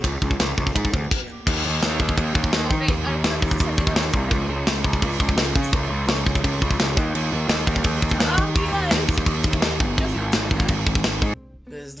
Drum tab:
CC |------------x---|x---x---x---x---|x---x---x---x---|x---x---x---x---|
RD |b---b---b-------|----------------|----------------|----------------|
SD |----o-----------|----o-------o---|----o-------o---|----o-------o---|
BD |o-oo--ooooo-o---|o-----ooo-oo--o-|o-----ooo-oo--o-|o-----ooo-oo--o-|

CC |x---x---x---x---|x---x---x---x---|x---x---x---x---|x---x---x---x---|
RD |----------------|----------------|----------------|----------------|
SD |----o-------o---|----o-------o---|----o-------o---|----o-------o---|
BD |o-----ooo-oo--o-|------ooo-oo--o-|o-----ooo-oo--o-|o-----ooo-oo--o-|